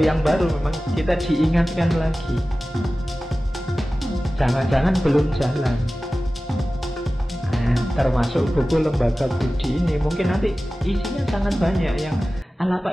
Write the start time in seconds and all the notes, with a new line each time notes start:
Already playing: F4 C5 F5
0.03 kick, snare, percussion blips, shekere
0.16 F1, shekere
0.26 F1 F4, closed hi-hat, mid tom, shekere
0.40 G#1 F4, percussion blips, shekere
0.49 kick, shekere
0.63 F1, shekere
0.73 closed hi-hat, percussion blips, shekere
0.87 F2, mid tom, shekere
0.97 kick, shekere
1.10 F4, percussion blips, shekere
1.20 F1 F4, closed hi-hat, shekere
1.34 shekere
1.44 kick, percussion blips, shekere
1.57 D#1, shekere
1.67 closed hi-hat, shekere
1.81 F2, percussion blips, shekere
1.91 F4, kick, snare, shekere
2.04 F1 F4, shekere
2.14 F1, closed hi-hat, percussion blips, shekere
2.28 G#1, shekere
2.37 kick, shekere
2.51 F1, percussion blips, shekere
2.61 closed hi-hat, shekere
2.74 F2 F4, mid tom, shekere
2.84 F4, kick, percussion blips, shekere
2.98 shekere
3.08 F1, closed hi-hat, shekere
3.21 percussion blips, shekere
3.31 kick, shekere
3.45 D#1, shekere
3.54 F4, closed hi-hat, percussion blips, shekere
3.68 F2 F4, shekere
3.78 kick, snare, shekere
3.91 F1, percussion blips, shekere
4.02 F1, closed hi-hat, mid tom, shekere
4.15 G#1, shekere
4.25 kick, percussion blips, shekere
4.38 F1 F4, shekere
4.48 F4, closed hi-hat, shekere
4.61 F2, mid tom, percussion blips, shekere
4.72 kick, shekere
4.85 shekere
4.95 F1, closed hi-hat, percussion blips, shekere
5.08 shekere
5.18 F4, kick, shekere
5.32 F2 F4, percussion blips, shekere
5.42 closed hi-hat, shekere
5.56 F4, shekere
5.65 F4, kick, snare, percussion blips, shekere
5.79 F2, shekere
5.88 closed hi-hat, shekere
6.02 F4, percussion blips, shekere
6.12 F4, kick, percussion blips, shekere
6.25 F1, shekere
6.35 closed hi-hat, shekere
6.49 F2, mid tom, percussion blips, shekere
6.59 kick, shekere
6.73 shekere
6.83 F1 F4, closed hi-hat, percussion blips, shekere
6.96 F4, shekere
7.06 kick, shekere
7.20 D#1, percussion blips, shekere
7.30 closed hi-hat, shekere
7.42 F2, shekere
7.53 kick, snare, percussion blips, shekere
7.66 F1 F4, shekere
7.76 F1 F4, closed hi-hat, mid tom, shekere
7.90 G#1, percussion blips, shekere
7.99 kick, shekere
8.12 F1, shekere
8.23 closed hi-hat, percussion blips, shekere
8.37 F2, mid tom, shekere
8.47 F4, kick, shekere
8.60 F4, percussion blips, shekere
8.69 F1, closed hi-hat, shekere
8.83 shekere
8.94 kick, percussion blips, shekere
9.07 D#1, shekere
9.17 closed hi-hat, shekere
9.30 F2 F4, percussion blips, shekere
9.41 F4, kick, snare, shekere
9.54 F1, shekere
9.64 F1, closed hi-hat, percussion blips, shekere
9.77 G#1, shekere
9.87 kick, shekere
10.01 F1, percussion blips, shekere
10.10 F4, closed hi-hat, shekere
10.24 F2 F4, mid tom, shekere
10.34 kick, percussion blips, shekere
10.48 shekere
10.58 F1, closed hi-hat, shekere
10.71 percussion blips, shekere
10.81 kick, shekere
10.95 D#1 F4, shekere
11.05 F4, closed hi-hat, percussion blips, shekere
11.18 F2, shekere
11.28 kick, snare, shekere
11.41 F1, percussion blips, shekere
11.51 F1, closed hi-hat, mid tom, shekere
11.65 G#1, shekere
11.75 F4, kick, percussion blips, shekere
11.88 F1 F4, shekere
11.98 closed hi-hat, shekere
12.12 F2, mid tom, percussion blips, shekere
12.21 kick, shekere
12.36 shekere